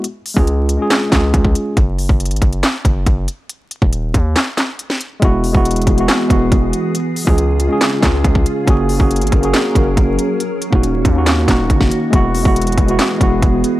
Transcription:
<<
  \new Staff \with { instrumentName = "Tine electric piano" } { \time 4/4 \key des \mixolydian \tempo 4 = 139 r8. <aes des' f' aes'>4 <aes des' f' aes'>8. <aes des' f' aes'>4. | r1 | r1 | <gis b e' fis'>8. <gis b e' fis'>4 <gis b e' fis'>8. <gis b e' fis'>4. |
r8. <aes des' f' aes'>4 <aes des' f' aes'>8. <aes des' f' aes'>4. | <bes des' ges' aes'>8. <bes des' ges' aes'>4 <bes des' ges' aes'>8. <bes des' ges' bes'>4. | r8. <bes des' ees' ges'>4 <bes des' ees' ges'>8. <bes des' ees' ges'>4. | <gis b e' fis'>8. <gis b e' fis'>4 <gis b e' fis'>8. <gis b e' fis'>4. | }
  \new Staff \with { instrumentName = "Ambient pad" } { \time 4/4 \key des \mixolydian << { r1 | r1 | r1 | <e fis' gis'>1 |
<des f' aes'>1 | <ges aes' bes'>1 | <ees ges'>1 | <e gis'>1 | } \\ { r1 | r1 | r1 | b1 |
des'1~ | des'1 | bes1 | b1 | } >> }
  \new Staff \with { instrumentName = "808-style bass" } { \clef bass \time 4/4 \key des \mixolydian r8. des,4 r8. des,8 des,8 r8 | ges,,8. ges,,8 aes,,16 ges,,8 r8 ges,,8 ges,,8 r8 | r8. ees,,8. ees,8 r2 | e,,8. e,,8. e,,8 r8 e,,8 e,,8 r8 |
r8. des,4 r8. des,8 des,8 r8 | ges,,8. ges,,8 aes,,16 ges,,8 r8 ges,,8 ges,,8 r8 | r8. ees,,8. ees,4 ees,,8 ges,,8 r8 | e,,8. e,,8. e,,8 r8 e,,8 e,,8 r8 | }
  \new DrumStaff \with { instrumentName = "Drums" } \drummode { \time 4/4 hh8 hho16 bd16 hh8 hh8 <hc hh sn>8 <hc hh bd sn>8 <hh bd>16 bd16 hh8 | <hh bd>8 hho16 bd16 hh32 hh32 hh32 hh32 <hh bd>16 hh16 <hc hh sn>8 <hh bd>8 <hh bd>8 hh8 | hh8 hh16 bd16 hh8 <hh bd>8 <hc hh sn>8 <hc hh sn>8 hh16 sn16 hh8 | <hh bd>8 hho16 bd16 hh32 hh32 hh32 hh32 <hh bd>16 hh16 <hc hh sn>8 <hh bd>8 <hh bd>8 hh8 |
hh8 hho16 bd16 hh8 hh8 <hc hh sn>8 <hc hh bd sn>8 <hh bd>16 bd16 hh8 | <hh bd>8 hho16 bd16 hh32 hh32 hh32 hh32 <hh bd>16 hh16 <hc hh sn>8 <hh bd>8 <hh bd>8 hh8 | hh8 hh16 bd16 hh8 <hh bd>8 <hc hh sn>8 <hc hh bd sn>8 <hh bd>16 <bd sn>16 hh8 | <hh bd>8 hho16 bd16 hh32 hh32 hh32 hh32 <hh bd>16 hh16 <hc hh sn>8 <hh bd>8 <hh bd>8 hh8 | }
>>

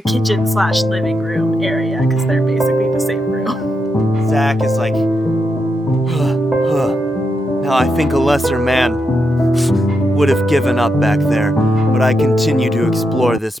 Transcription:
\new Staff \with { instrumentName = "Upright piano" } { \time 6/8 \key a \minor \tempo 4. = 63 << { r4 c''4 r4 | r4 c''4 r4 | r4 c''4 r4 | r4 c''4 r4 |
r4 b'4 r4 | r4 b'4 r4 | r4 a'4 r4 | } \\ { a,8 e'4 e'8 e8 e'8 | c8 d'4 d'8 g8 d'8 | a,8 e'4 e'8 e8 e'8 | c8 d'4 d'8 g8 d'8 |
e,8 e'4 e'8 b,8 e'8 | g,8 d'4 d'8 d8 d'8 | a,8 c'4 c'8 e8 c'8 | } >> }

